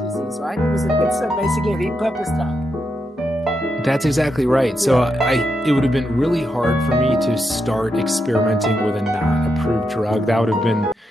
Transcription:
0.00 0.12 D#5 medium
0.13 0.44 G#3 medium
0.13 0.44 B3 soft
0.13 0.44 F#4 medium
0.57 0.94 D#2 medium
0.57 0.86 B4 medium
0.90 1.01 D#5 medium
0.98 1.29 G#3 medium
0.98 1.29 B3 medium
0.98 1.29 F#4 medium
1.05 1.30 F#5 medium
1.30 1.43 A#5 loud
1.42 1.79 D#2 medium
1.42 2.10 B5 medium
1.84 2.15 G#3 soft
1.84 2.15 B3 soft
1.84 2.16 F#4 medium
2.15 2.55 F#5 medium
2.27 2.66 D#2 medium
2.72 3.03 G#3 soft
2.72 3.04 B3 soft
2.72 3.04 F#4 medium
3.17 3.55 E2 medium
3.17 3.46 D5 medium
3.47 4.01 E5 medium
3.61 3.92 G#3 soft
3.61 3.92 D4 soft
3.61 3.92 E4 medium
4.04 4.42 B1 medium
4.47 4.78 G#3 medium
4.47 4.78 D4 soft
4.47 4.79 E4 medium
4.91 5.29 B1 medium
4.91 5.20 D5 medium
5.20 5.73 E5 loud
5.35 5.65 G#3 medium
5.35 5.65 D4 soft
5.35 5.65 E4 medium
5.76 6.14 B1 medium
5.76 6.14 B2 medium
6.21 6.51 G#3 medium
6.21 6.51 D4 medium
6.21 6.51 E4 medium
6.63 7.01 D#2 medium
6.63 6.91 C#5 medium
6.91 7.44 D#5 loud
7.07 7.37 G3 medium
7.07 7.37 C#4 soft
7.07 7.37 D#4 medium
7.07 7.38 E4 medium
7.50 7.86 A#1 medium
7.91 8.21 G3 medium
7.91 8.22 C#4 medium
7.91 8.22 D#4 medium
7.91 8.22 E4 medium
8.35 8.72 G#2 medium
8.35 8.63 D#5 medium
8.64 8.77 E5 medium
8.76 9.07 G#3 medium
8.76 9.08 B3 soft
8.76 9.08 F#4 medium
8.76 9.05 F#5 medium
9.06 9.98 F#5 loud
9.21 9.59 D#2 medium
9.64 9.96 G#3 medium
9.64 9.96 B3 medium
9.64 9.96 F#4 medium
10.10 10.48 G#2 medium
10.52 10.84 F#3 soft
10.52 10.84 G#3 soft
10.52 10.84 B3 soft
10.52 10.80 A#5 medium
10.56 10.82 A#4 medium
10.83 10.92 G#4 medium
10.83 10.92 B4 medium
10.83 10.92 G#5 medium

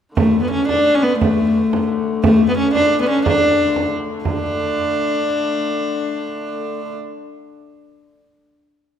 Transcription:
0.16 4.25 D3 medium
0.16 4.26 A3 medium
0.16 0.41 A3 medium
0.16 frame drum medium
0.34 frame drum soft
0.42 0.50 B3 medium
0.51 0.67 C#4 medium
0.68 0.96 D4 medium
0.68 frame drum medium
0.94 1.04 C#4 medium
1.02 1.20 B3 medium
1.20 1.85 A3 medium
1.20 frame drum medium
1.38 frame drum soft
1.73 frame drum medium
2.23 2.47 A3 medium
2.23 frame drum medium
2.41 frame drum soft
2.49 2.57 B3 medium
2.57 2.73 C#4 medium
2.75 2.98 D4 medium
2.75 frame drum medium
3.01 3.08 B3 medium
3.09 3.24 C#4 medium
3.26 3.88 D4 medium
3.26 frame drum medium
3.43 frame drum soft
3.76 frame drum medium
4.25 6.94 D3 medium
4.25 6.95 A3 medium
4.25 6.91 D4 medium
4.25 frame drum medium

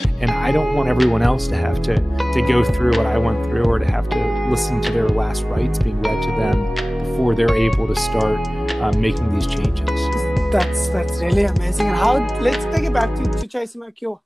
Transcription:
0.05 0.90 E1 loud
0.05 3.85 E3 medium
0.05 5.77 B3 medium
0.05 1.95 C#4 medium
0.05 3.85 G#4 loud
0.05 kick loud
0.28 1.93 G#4 medium
0.89 1.23 B1 loud
1.01 clap loud
1.25 1.50 E1 loud
1.25 kick loud
1.49 1.72 E2 medium
1.73 1.96 E1 loud
1.97 2.46 C#2 loud
1.97 3.87 C#4 medium
1.97 kick loud
2.20 3.84 B4 medium
2.45 2.58 B1 loud
2.57 2.68 C#2 loud
2.69 3.61 C#2 loud
2.69 kick medium
2.93 clap loud
3.65 3.88 C#2 loud
3.65 kick loud
3.89 5.05 G#1 loud
3.89 7.69 D#3 medium
3.89 5.79 G#3 medium
3.89 7.69 F#4 medium
3.89 kick loud
4.12 5.76 G#4 medium
4.85 clap loud
5.09 5.55 G#1 loud
5.09 kick loud
5.57 5.80 G#1 loud
5.81 6.50 D#1 loud
5.81 7.71 A#3 medium
5.81 11.53 C#4 medium
5.81 kick loud
6.05 7.45 A#4 medium
6.53 7.45 D#1 loud
6.53 kick medium
6.77 clap loud
7.49 7.72 D#1 loud
7.49 7.71 C#5 medium
7.49 kick loud
7.72 8.58 E1 loud
7.72 11.53 E3 medium
7.72 11.53 B3 medium
7.72 11.53 G#4 medium
7.72 kick loud
7.72 closed hi-hat medium
7.96 9.61 G#4 medium
7.96 closed hi-hat medium
8.20 closed hi-hat medium
8.45 closed hi-hat medium
8.57 8.91 B1 loud
8.69 clap loud
8.69 closed hi-hat medium
8.93 9.18 E1 loud
8.93 kick loud
8.93 closed hi-hat medium
9.17 9.39 E2 loud
9.17 closed hi-hat medium
9.41 9.64 E1 loud
9.41 closed hi-hat soft
9.49 closed hi-hat medium
9.57 closed hi-hat medium
9.65 10.14 C#2 loud
9.65 kick loud
9.65 closed hi-hat medium
9.88 11.52 B4 medium
9.88 closed hi-hat medium
10.13 10.26 B1 loud
10.13 closed hi-hat medium
10.25 10.36 C#2 loud
10.37 11.29 C#2 loud
10.37 kick medium
10.37 open hi-hat soft
10.61 clap loud
10.61 closed hi-hat medium
10.85 closed hi-hat medium
11.09 closed hi-hat medium
11.33 11.56 C#2 loud
11.33 kick loud
11.33 closed hi-hat soft
11.41 closed hi-hat medium
11.49 closed hi-hat medium
11.57 12.73 G#1 loud
11.57 13.44 F#3 medium
11.57 13.44 B3 medium
11.57 13.44 D#4 medium
11.57 13.44 G#4 medium
11.57 kick loud
11.57 closed hi-hat medium
11.80 13.44 G#4 medium
11.80 closed hi-hat medium
12.05 closed hi-hat medium
12.29 closed hi-hat medium
12.53 clap loud
12.53 closed hi-hat medium
12.77 13.23 G#1 loud
12.77 kick loud
12.77 closed hi-hat medium
13.01 closed hi-hat medium
13.25 13.44 G#1 loud
13.25 closed hi-hat soft
13.33 closed hi-hat medium
13.41 closed hi-hat medium

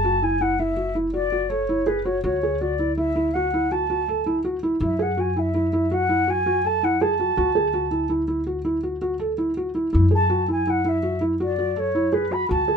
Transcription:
0.00 2.20 F#1 medium
0.00 0.25 A5 medium
0.04 0.16 F#4 medium
0.22 0.34 E4 medium
0.22 0.42 G#5 medium
0.41 0.52 E4 medium
0.41 0.61 F#5 medium
0.59 0.71 E4 medium
0.59 0.96 E5 medium
0.77 0.88 F#4 soft
0.95 1.07 E4 medium
1.13 1.25 F#4 medium
1.13 1.50 D5 medium
1.32 1.44 F#4 medium
1.49 1.62 A4 medium
1.49 1.88 C#5 medium
1.69 1.81 E4 medium
1.86 1.98 G#4 medium
1.86 2.06 B4 medium
2.05 2.17 F#4 medium
2.05 2.23 C#5 medium
2.24 4.77 D2 medium
2.24 2.36 F#4 medium
2.24 2.62 C#5 medium
2.43 2.54 G#4 medium
2.60 2.73 F#4 medium
2.60 2.96 D5 medium
2.79 2.91 E4 medium
2.96 3.09 E4 medium
2.96 3.35 E5 medium
3.16 3.27 E4 medium
3.33 3.46 F#4 medium
3.33 3.73 F#5 medium
3.54 3.65 E4 medium
3.71 3.83 F#4 medium
3.71 4.36 A5 medium
3.90 4.01 F#4 medium
4.08 4.20 A4 medium
4.26 4.38 E4 medium
4.44 4.56 F#4 medium
4.63 4.74 E4 medium
4.80 7.33 F#2 medium
4.80 4.92 E4 medium
4.80 5.03 E5 medium
4.99 5.11 G#4 medium
4.99 5.21 F#5 medium
5.17 5.29 F#4 medium
5.17 5.40 G#5 medium
5.36 5.48 E4 medium
5.36 5.94 E5 medium
5.54 5.66 E4 medium
5.73 5.84 E4 medium
5.91 6.03 F#4 medium
5.91 6.31 F#5 medium
6.09 6.21 E4 medium
6.27 6.39 F#4 medium
6.27 6.67 G#5 medium
6.46 6.58 F#4 medium
6.64 6.76 A4 medium
6.64 6.85 A5 medium
6.83 6.94 E4 medium
6.83 7.02 F#5 medium
7.01 7.13 G#4 medium
7.01 8.11 A5 medium
7.20 7.31 F#4 medium
7.37 9.90 D2 medium
7.37 7.49 F#4 medium
7.55 7.67 G#4 medium
7.74 7.85 F#4 medium
7.91 8.03 E4 medium
8.09 8.21 E4 medium
8.28 8.40 E4 medium
8.47 8.58 F#4 medium
8.65 8.76 E4 medium
8.83 8.95 F#4 medium
9.02 9.13 F#4 medium
9.19 9.31 A4 medium
9.38 9.50 E4 medium
9.57 9.68 F#4 medium
9.75 9.86 E4 medium
9.93 12.46 F#2 medium
9.93 10.04 E4 medium
10.11 10.23 G#4 medium
10.11 10.47 A5 medium
10.30 10.41 F#4 medium
10.48 10.60 E4 medium
10.48 10.71 G#5 medium
10.67 10.78 E4 medium
10.67 10.90 F#5 medium
10.85 10.96 E4 medium
10.85 11.23 E5 medium
11.03 11.14 F#4 medium
11.21 11.33 E4 medium
11.40 11.52 F#4 medium
11.40 11.80 D5 medium
11.58 11.70 F#4 medium
11.76 11.88 A4 medium
11.76 12.15 C#5 medium
11.95 12.06 E4 medium
12.13 12.24 G#4 medium
12.13 12.34 B4 medium
12.31 12.42 F#4 medium
12.31 12.49 B5 medium
12.49 12.77 D2 medium
12.49 12.61 F#4 medium
12.49 12.77 A5 medium
12.68 12.77 G#4 medium

